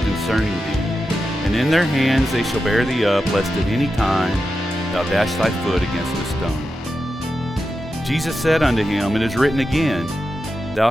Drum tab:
RD |--x-x-x-x-x-|x-x-x-x-x-x-|x-x-x-x-x---|------------|
HH |------------|------------|------------|x-x-x-x-x-x-|
SD |------o-----|------o-----|------o---o-|------o-----|
FT |------------|------------|-----------o|------------|
BD |o-o-o---o---|o-------o-o-|o-------o---|o-----o-----|

RD |------------|
HH |x-x-x-x-x-x-|
SD |------o-----|
FT |------------|
BD |o-----o-----|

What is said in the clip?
concerning thee and in their hands they shall bear thee up, lest at any time thou dash thy foot against a stone. Jesus said unto him, It is written again, Thou